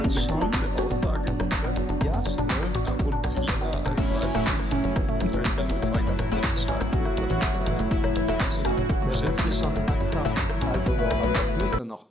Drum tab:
CC |----------------|----------------|x---------------|----------------|
HH |xxxxxxxxxxxxxxxx|xxxxxxxxxxxxxxxx|xxxxxxxxxxxxxxxx|xxxxxxxxxxxxxxxx|
CP |----x-------x---|----x-------x---|----x-------x---|----x-------x---|
SD |-r-r--r-r--r-r--|r-r--r-r--r-r--r|r--r-r--r-r--r-r|--r-r--r-r--r-r-|
T2 |-o--o--o--o--o--|o--o--o--o--o--o|o--o--o--o--o--o|--o--o--o--o--o-|
BD |o---o---o---o---|o---o---o---o---|o---o---o---o---|o---o---o---o---|

CC |----------------|----------------|
HH |xxxxxxxxxxxxxxxx|xxxxxxxxxxxxxxxx|
CP |----x-------x---|----x-------x---|
SD |-r-r--r-r--r-r--|r-r--r-r--r-r--r|
T2 |-o--o--o--o--o--|o--o--o--o--o--o|
BD |o---o---o---o---|o---o---o---o---|